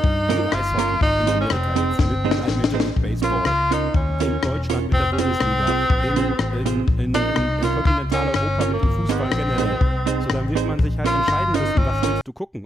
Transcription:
Already playing: tenor saxophone D#4
0.04 fingered electric bass G2, kick
0.29 hollow-body jazz guitar A#3 C#4 F4 A#4, closed hi-hat
0.52 fingered electric bass G1, tenor saxophone F4, cross-stick
0.78 hollow-body jazz guitar A#3 C#4 F4 A#4, closed hi-hat
1.01 fingered electric bass G#1, tenor saxophone D#4, kick
1.27 hollow-body jazz guitar C4 D#4 G#4 C5, closed hi-hat
1.41 tenor saxophone C#4
1.50 fingered electric bass F1, tenor saxophone C4, cross-stick
1.76 hollow-body jazz guitar C4 D#4 G#4 C5, closed hi-hat
1.99 fingered electric bass G1, tenor saxophone C4, kick, snare
2.25 hollow-body jazz guitar C4 D#4 G#4 C5
2.31 snare
2.48 fingered electric bass A1, snare
2.64 snare
2.74 hollow-body jazz guitar C4 D#4 G#4 C5
2.80 snare
2.96 fingered electric bass A#1, kick
3.22 hollow-body jazz guitar C#4 F4 A#4 C#5, tenor saxophone F4, closed hi-hat
3.45 fingered electric bass C#2, tenor saxophone F4, cross-stick
3.71 hollow-body jazz guitar C#4 F4 A#4 C#5, tenor saxophone D#4, closed hi-hat
3.94 fingered electric bass D#2, tenor saxophone C#4, kick
4.20 hollow-body jazz guitar C#4 F4 A#4 C#5, closed hi-hat
4.43 fingered electric bass E1, cross-stick
4.70 hollow-body jazz guitar C#4 F4 A#4 C#5, closed hi-hat
4.92 fingered electric bass F1, tenor saxophone C4, kick
5.12 tenor saxophone C#4
5.18 hollow-body jazz guitar C4 F4 G#4 C5, tenor saxophone C4, cross-stick, closed hi-hat
5.40 fingered electric bass C2, cross-stick
5.67 hollow-body jazz guitar C4 F4 G#4 C5, closed hi-hat
5.90 fingered electric bass A#1, kick
6.16 hollow-body jazz guitar C4 F4 G#4 C5, closed hi-hat
6.39 fingered electric bass A1, cross-stick
6.66 hollow-body jazz guitar C4 F4 G#4 C5, closed hi-hat
6.88 fingered electric bass A#1, kick
7.14 hollow-body jazz guitar C#4 F4 A#4 C#5, tenor saxophone D#4, closed hi-hat
7.36 fingered electric bass C2, cross-stick
7.63 hollow-body jazz guitar C#4 F4 A#4 C#5, tenor saxophone F4, closed hi-hat
7.85 fingered electric bass C#2, tenor saxophone F4, kick
8.11 hollow-body jazz guitar C#4 F4 A#4 C#5, tenor saxophone C#4, closed hi-hat
8.34 fingered electric bass G1, tenor saxophone C#4, cross-stick
8.60 hollow-body jazz guitar C#4 F4 A#4 C#5, closed hi-hat
8.73 tenor saxophone A#3
8.83 fingered electric bass G#1, kick
9.09 hollow-body jazz guitar C4 D#4 G#4 C5, tenor saxophone C4, cross-stick, closed hi-hat
9.32 fingered electric bass A#1, cross-stick
9.58 hollow-body jazz guitar C4 D#4 G#4 C5, closed hi-hat
9.81 fingered electric bass C2, kick
10.06 hollow-body jazz guitar C4 D#4 G#4 C5, closed hi-hat
10.30 fingered electric bass A1, cross-stick
10.55 hollow-body jazz guitar C4 D#4 G#4 C5, closed hi-hat
10.79 fingered electric bass A#1, kick
11.04 hollow-body jazz guitar C#4 F4 A#4 C#5, tenor saxophone F4, cross-stick, closed hi-hat
11.27 fingered electric bass G1, cross-stick
11.54 hollow-body jazz guitar C#4 F4 A#4 C#5, tenor saxophone D#4, closed hi-hat
11.77 fingered electric bass G#1, tenor saxophone C#4, kick
12.03 hollow-body jazz guitar C#4 F4 A#4 C#5, closed hi-hat

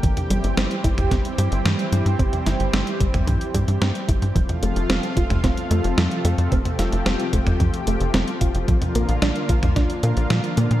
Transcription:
Already playing: analog synth pad G4
0.03 analog synth bass G1, analog synth pad E3 G3 C4, synth arpeggio sound E3, kick, closed hi-hat
0.17 closed hi-hat, mid tom
0.30 analog synth bass G1, synth arpeggio sound G3, closed hi-hat
0.44 analog synth bass G1, closed hi-hat
0.57 analog synth bass G1, synth arpeggio sound C4, snare, closed hi-hat
0.71 closed hi-hat
0.84 analog synth bass G1, synth arpeggio sound E4, kick, closed hi-hat
0.98 analog synth bass G1, kick, closed hi-hat, mid tom
1.11 analog synth bass G1, synth arpeggio sound C4, kick, snare, closed hi-hat
1.25 closed hi-hat
1.38 analog synth bass G2, synth arpeggio sound G3, closed hi-hat
1.52 analog synth bass G1, closed hi-hat
1.65 analog synth bass G2, synth arpeggio sound E3, snare, closed hi-hat
1.79 closed hi-hat
1.92 analog synth bass G2, synth arpeggio sound G3, closed hi-hat
2.06 analog synth bass G2, closed hi-hat
2.19 analog synth bass G1, synth arpeggio sound C4, kick, closed hi-hat
2.33 closed hi-hat, mid tom
2.46 analog synth bass G1, synth arpeggio sound E4, snare, closed hi-hat
2.60 analog synth bass G1, closed hi-hat
2.73 analog synth bass G1, synth arpeggio sound C4, snare, closed hi-hat
2.87 closed hi-hat
3.00 analog synth bass G1, synth arpeggio sound G3, kick, closed hi-hat
3.14 analog synth bass G1, kick, closed hi-hat, mid tom
3.27 analog synth bass G2, synth arpeggio sound E3, kick, closed hi-hat
3.41 closed hi-hat
3.54 analog synth bass G2, synth arpeggio sound G3, kick, closed hi-hat
3.68 analog synth bass G2, closed hi-hat
3.82 analog synth bass G2, synth arpeggio sound C4, snare, closed hi-hat
3.95 closed hi-hat
4.09 analog synth bass G1, synth arpeggio sound E4, kick, closed hi-hat
4.22 analog synth bass G2, closed hi-hat
4.36 analog synth bass F1, analog synth pad C3 F3 A3 F4, synth arpeggio sound F3, kick, closed hi-hat
4.49 closed hi-hat, mid tom
4.63 analog synth bass F1, synth arpeggio sound A3, closed hi-hat
4.76 analog synth bass F1, closed hi-hat
4.89 analog synth bass F1, synth arpeggio sound C4, snare, closed hi-hat
5.03 closed hi-hat
5.17 analog synth bass F1, synth arpeggio sound F4, kick, closed hi-hat
5.30 analog synth bass F1, kick, closed hi-hat, mid tom
5.44 analog synth bass F1, synth arpeggio sound C4, kick, snare, closed hi-hat
5.57 closed hi-hat
5.71 analog synth bass F2, synth arpeggio sound A3, closed hi-hat
5.84 analog synth bass F1, closed hi-hat
5.98 analog synth bass F2, synth arpeggio sound F3, snare, closed hi-hat
6.11 closed hi-hat
6.25 analog synth bass F2, synth arpeggio sound A3, closed hi-hat
6.38 analog synth bass F2, closed hi-hat
6.52 analog synth bass F1, synth arpeggio sound C4, analog synth pad G4, kick, closed hi-hat
6.65 closed hi-hat, mid tom
6.79 analog synth bass F1, synth arpeggio sound F4, snare, closed hi-hat
6.92 analog synth bass F1, closed hi-hat
7.06 analog synth bass F1, synth arpeggio sound C4, snare, closed hi-hat
7.20 closed hi-hat
7.33 analog synth bass F1, synth arpeggio sound A3, kick, closed hi-hat
7.46 analog synth bass F1, closed hi-hat, mid tom
7.60 analog synth bass F2, synth arpeggio sound F3, kick, closed hi-hat
7.74 closed hi-hat
7.87 analog synth bass F1, synth arpeggio sound A3, closed hi-hat
8.00 analog synth bass F1, closed hi-hat
8.14 analog synth bass F1, synth arpeggio sound C4, snare, closed hi-hat
8.28 closed hi-hat
8.41 analog synth bass F1, synth arpeggio sound F4, kick, closed hi-hat
8.55 analog synth bass F1, closed hi-hat
8.68 analog synth bass A#1, analog synth pad D3 A#3 F4, synth arpeggio sound F3, kick, closed hi-hat
8.82 closed hi-hat, mid tom
8.95 analog synth bass A#1, synth arpeggio sound A#3, closed hi-hat
9.09 analog synth bass A#1, closed hi-hat
9.22 analog synth bass A#1, synth arpeggio sound D4, snare, closed hi-hat
9.36 closed hi-hat
9.49 analog synth bass A#1, synth arpeggio sound F4, kick, closed hi-hat
9.63 analog synth bass A#1, kick, closed hi-hat, mid tom
9.76 analog synth bass A#1, synth arpeggio sound D4, kick, snare, closed hi-hat
9.90 closed hi-hat
10.03 analog synth bass A#2, synth arpeggio sound A#3, closed hi-hat
10.17 analog synth bass A#1, closed hi-hat
10.30 analog synth bass A#2, synth arpeggio sound F3, snare, closed hi-hat
10.44 closed hi-hat
10.57 analog synth bass A#2, synth arpeggio sound A#3, closed hi-hat
10.71 analog synth bass A#2, closed hi-hat

